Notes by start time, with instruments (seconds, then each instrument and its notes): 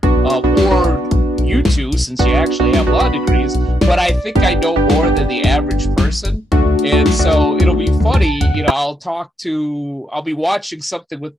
0.03 analog synth bass B1, synth keys B3 D4 F#4, kick, closed hi-hat
0.17 analog synth bass B1
0.30 closed hi-hat
0.44 analog synth bass B1, synth keys B3 D4 F#4
0.57 kick, snare, closed hi-hat
0.71 analog synth bass B1, synth keys B3 D4 F#4
0.84 analog synth bass B1, closed hi-hat
1.11 analog synth bass B1, kick, closed hi-hat
1.38 analog synth bass B1, closed hi-hat
1.52 analog synth bass B1
1.65 analog synth bass B1, kick, snare, closed hi-hat
1.92 analog synth bass B1, closed hi-hat
2.19 analog synth bass B1, synth keys B3 D4 F#4, kick, closed hi-hat
2.33 analog synth bass B1
2.46 closed hi-hat
2.60 analog synth bass B1, synth keys B3 D4 F#4
2.73 kick, snare, closed hi-hat
2.87 analog synth bass B1, synth keys B3 D4 F#4
3.00 analog synth bass B1, synth keys B5, closed hi-hat
3.27 analog synth bass B1, synth keys F#5, kick, closed hi-hat
3.55 analog synth bass B1, closed hi-hat
3.68 analog synth bass B1
3.81 analog synth bass B1, synth keys D5, kick, snare, closed hi-hat
4.09 analog synth bass B1, closed hi-hat
4.35 analog synth bass G1, synth keys B3 D4 G4, kick, closed hi-hat
4.49 analog synth bass G1
4.63 closed hi-hat
4.76 analog synth bass G1, synth keys B3 D4 G4
4.90 kick, snare, closed hi-hat
5.03 analog synth bass G1, synth keys B3 D4 G4
5.17 analog synth bass G1, closed hi-hat
5.44 analog synth bass G1, kick, closed hi-hat
5.71 analog synth bass G1, closed hi-hat
5.84 analog synth bass G1
5.98 analog synth bass G1, kick, snare, closed hi-hat
6.25 analog synth bass G1, closed hi-hat
6.52 analog synth bass D2, synth keys A3 D4 F#4, kick, closed hi-hat
6.65 analog synth bass D2
6.79 closed hi-hat
6.92 analog synth bass D2, synth keys A3 D4 F#4
7.06 kick, snare, closed hi-hat
7.19 analog synth bass D2, synth keys A3 D4 F#4
7.33 analog synth bass D2, closed hi-hat
7.60 analog synth bass D2, kick, closed hi-hat, high tom
7.73 high tom
7.87 analog synth bass D2, closed hi-hat
8.00 analog synth bass D2, mid tom
8.14 analog synth bass D2, synth keys A5, kick, closed hi-hat, mid tom
8.41 analog synth bass D2, synth keys F#5, closed hi-hat, floor tom
8.54 floor tom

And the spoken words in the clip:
uh, or you two since you actually have law degrees but i think i know more than the average person and so it'll be funny, you know, I'll talk to, I'll be watching something with